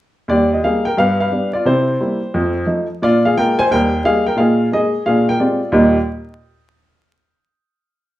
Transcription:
0.28 0.57 D#2 medium
0.28 0.48 G3 soft
0.28 0.50 G4 medium
0.28 0.48 D5 medium
0.53 0.64 G4 soft
0.53 0.62 D#5 medium
0.64 0.82 G3 soft
0.64 0.82 A#3 soft
0.64 0.82 D#4 soft
0.64 0.85 G#4 medium
0.64 0.82 F5 medium
0.85 0.97 A#4 medium
0.85 0.95 G5 medium
0.97 1.26 G2 medium
0.97 1.17 B3 soft
0.97 1.19 B4 medium
0.97 1.16 F5 medium
1.20 1.52 B4 medium
1.20 1.49 F5 medium
1.31 1.50 G3 soft
1.31 1.51 B3 soft
1.31 1.51 D4 soft
1.53 1.65 F4 medium
1.53 1.63 D5 medium
1.65 1.94 C3 medium
1.65 1.99 E4 medium
1.65 2.82 C5 medium
2.01 2.19 G3 soft
2.01 2.19 A#3 soft
2.01 2.19 E4 medium
2.34 2.63 F2 medium
2.34 2.54 A3 medium
2.66 2.85 F3 soft
2.66 2.86 A3 soft
2.66 2.85 D#4 medium
3.02 3.31 A#2 medium
3.02 3.22 D4 soft
3.02 3.23 F4 medium
3.02 3.21 D5 loud
3.25 3.36 G#4 medium
3.25 3.35 F5 medium
3.37 3.55 G#3 medium
3.37 3.55 A#3 soft
3.37 3.56 F4 medium
3.37 3.58 A#4 medium
3.37 3.55 G5 loud
3.59 3.70 C5 medium
3.59 3.68 G#5 loud
3.71 3.99 D#2 medium
3.71 3.91 G3 medium
3.71 4.03 A#4 medium
3.71 4.00 G5 loud
4.04 4.22 G3 soft
4.04 4.23 A#3 soft
4.04 4.23 D#4 medium
4.04 4.25 G#4 medium
4.04 4.23 F5 medium
4.27 4.38 A#4 medium
4.27 4.36 G5 medium
4.37 4.66 A#2 medium
4.37 4.57 D#4 soft
4.37 4.70 G#4 medium
4.37 4.66 F5 medium
4.72 4.90 G#3 soft
4.72 4.91 A#3 soft
4.72 4.91 D#4 medium
4.72 5.05 G#4 medium
4.72 5.01 D#5 medium
5.06 5.35 A#2 medium
5.06 5.26 D4 soft
5.06 5.27 G#4 medium
5.06 5.24 F5 medium
5.29 5.40 A#4 medium
5.29 5.39 G5 medium
5.39 5.58 G#3 soft
5.39 5.59 C4 soft
5.39 5.72 F4 medium
5.39 5.59 G4 soft
5.39 5.69 D5 medium
5.72 5.95 D#2 medium
5.72 5.96 A#2 medium
5.72 5.96 G3 medium
5.72 5.96 A#3 medium
5.72 5.96 D#4 medium
5.72 5.96 G4 medium
5.72 5.97 D#5 medium

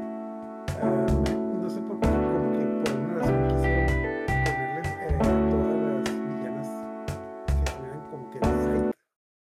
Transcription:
0.00 0.78 A3 medium
0.00 0.79 C#4 medium
0.00 0.81 E4 medium
0.00 0.82 F#4 medium
0.00 cajon slap soft
0.42 cajon slap soft
0.68 cajon bass loud
0.68 cajon slap soft
0.82 2.01 A3 medium
0.82 2.04 C#4 medium
0.82 2.04 E4 medium
0.82 2.05 F#4 medium
0.82 cajon slap soft
1.08 1.22 C#2 medium
1.08 cajon bass medium
1.26 cajon slap medium
1.65 cajon slap soft
2.02 2.39 D2 loud
2.02 3.23 A3 medium
2.02 3.19 B3 medium
2.02 3.21 D4 medium
2.02 cajon bass loud
2.06 2.13 E4 medium
2.13 3.28 F#4 medium
2.44 cajon slap soft
2.86 cajon slap loud
3.20 3.95 C2 medium
3.20 5.18 B3 medium
3.20 5.19 D4 medium
3.20 cajon slap soft
3.25 5.21 E4 medium
3.25 5.22 G4 medium
3.63 3.88 G4 medium
3.63 cajon slap soft
3.88 4.04 B4 medium
3.88 cajon bass medium
3.88 cajon slap soft
4.03 4.27 A4 medium
4.03 cajon slap soft
4.28 4.42 C2 medium
4.28 5.20 G4 medium
4.28 cajon bass medium
4.46 cajon slap loud
4.84 cajon bass medium
5.09 5.22 D#2 medium
5.20 5.59 D2 loud
5.20 8.38 A3 medium
5.20 8.39 C#4 medium
5.20 cajon bass loud
5.26 8.41 E4 medium
5.26 8.42 F#4 medium
5.64 cajon slap soft
6.06 cajon slap loud
6.42 cajon slap soft
6.83 cajon slap soft
7.08 cajon bass medium
7.08 cajon slap soft
7.23 cajon slap soft
7.48 7.62 C#2 medium
7.48 cajon bass medium
7.66 cajon slap loud
8.05 cajon slap soft
8.42 8.79 D2 loud
8.42 8.92 A3 medium
8.42 8.51 A#3 medium
8.42 8.92 D4 medium
8.42 8.92 F#4 medium
8.42 cajon bass loud
8.50 8.92 B3 medium
8.84 cajon slap soft

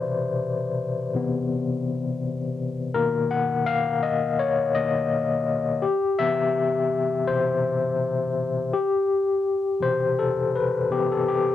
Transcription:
0.00 2.95 B2 medium
0.00 1.15 C3 soft
0.00 1.15 E3 soft
0.00 2.96 B4 medium
0.00 2.96 C5 medium
1.15 2.91 C3 medium
1.15 2.91 E3 soft
1.15 2.91 B3 medium
2.94 4.74 B2 medium
2.94 4.74 D#3 soft
2.94 4.75 A#3 medium
2.94 3.31 A#4 medium
3.31 3.68 F#5 medium
3.66 4.00 F5 loud
4.03 4.36 D#5 medium
4.39 4.76 C#5 medium
4.75 5.07 B2 soft
4.75 5.08 D#3 soft
4.75 5.08 A#3 medium
4.75 5.43 D#5 medium
5.82 6.20 G4 medium
6.19 6.69 C3 soft
6.19 6.70 E3 soft
6.19 6.70 B3 medium
6.19 6.87 E5 loud
7.27 7.61 B2 soft
7.27 7.61 C3 soft
7.27 7.61 E3 soft
7.27 8.32 C5 medium
8.73 9.77 G4 medium
9.80 10.85 B2 medium
9.80 10.85 C3 medium
9.80 10.85 E3 soft
9.80 10.19 C5 medium
10.19 10.55 A4 medium
10.55 10.88 B4 medium
10.90 11.22 C3 soft
10.90 11.22 E3 soft
10.90 11.23 B3 soft
10.90 11.12 G4 medium
11.12 11.27 A4 medium
11.28 11.55 G4 medium

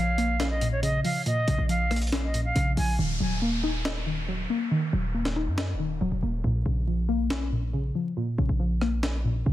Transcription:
0.00 1.00 A#1 loud
0.00 0.60 A#2 medium
0.00 0.81 C#3 medium
0.00 1.03 F3 medium
0.00 0.47 F5 medium
0.18 1.26 A#3 loud
0.18 closed hi-hat medium
0.40 1.48 C#4 medium
0.40 finger snap loud
0.40 snare loud
0.40 closed hi-hat loud
0.50 0.68 D#5 medium
0.61 1.25 A#2 medium
0.61 closed hi-hat medium
0.72 0.81 C#5 medium
0.83 1.47 C#3 loud
0.83 1.00 D#5 medium
0.83 closed hi-hat medium
1.04 1.68 F3 medium
1.04 1.22 F5 medium
1.04 open hi-hat medium
1.26 2.33 A#2 medium
1.26 1.67 D#5 loud
1.26 closed hi-hat medium
1.48 1.58 A#1 loud
1.48 2.54 C#3 medium
1.48 closed hi-hat medium
1.58 2.52 A#1 loud
1.69 2.76 F3 medium
1.69 1.99 F5 medium
1.69 closed hi-hat medium
1.91 2.99 A#3 medium
1.91 cross-stick medium
1.91 closed hi-hat medium
1.96 closed hi-hat medium
2.02 closed hi-hat medium
2.07 closed hi-hat medium
2.12 2.99 C#4 medium
2.12 finger snap loud
2.12 snare loud
2.12 closed hi-hat loud
2.23 2.41 D#5 medium
2.34 2.99 A#2 medium
2.34 closed hi-hat medium
2.45 2.75 F5 medium
2.55 2.76 A#1 loud
2.55 2.99 C#3 loud
2.55 closed hi-hat medium
2.77 2.98 A#1 loud
2.77 2.99 F3 medium
2.77 2.95 G#5 medium
2.77 open hi-hat medium
2.99 3.19 D#1 loud
2.99 4.05 D#3 medium
2.99 downlifter medium
3.20 4.46 D#1 loud
3.20 4.27 F#3 medium
3.42 4.49 A#3 medium
3.64 4.71 D#4 loud
3.85 4.93 D#5 medium
3.85 finger snap loud
3.85 snare loud
4.06 4.70 D#3 medium
4.28 4.92 F#3 medium
4.50 5.13 A#3 medium
4.71 5.78 D#3 medium
4.93 5.48 D#1 loud
4.93 6.00 F#3 medium
5.14 6.22 A#3 medium
5.25 snare medium
5.36 6.44 D#4 loud
5.47 5.75 F#2 loud
5.58 6.44 D#5 medium
5.58 finger snap loud
5.58 snare loud
5.74 6.00 D#1 medium
5.79 6.44 D#3 medium
6.01 6.11 C#1 loud
6.01 6.44 F#3 medium
6.12 6.22 D#1 loud
6.22 6.43 D#1 loud
6.22 6.44 A#3 medium
6.44 6.65 A#1 loud
6.44 7.51 A#2 medium
6.66 7.91 A#1 loud
6.66 7.72 C#3 medium
6.87 7.94 F3 medium
7.09 8.17 A#3 medium
7.30 8.38 C#4 medium
7.30 finger snap loud
7.30 snare loud
7.52 8.16 A#2 medium
7.73 8.37 C#3 medium
7.95 8.58 F3 medium
8.17 9.23 A#2 medium
8.38 8.49 A#1 loud
8.38 9.45 C#3 medium
8.49 9.42 A#1 loud
8.60 9.53 F3 medium
8.81 9.53 A#3 medium
8.81 cross-stick medium
9.03 9.53 C#4 medium
9.03 finger snap loud
9.03 snare loud
9.25 9.53 A#2 medium
9.46 9.53 A#1 loud
9.46 9.53 C#3 medium

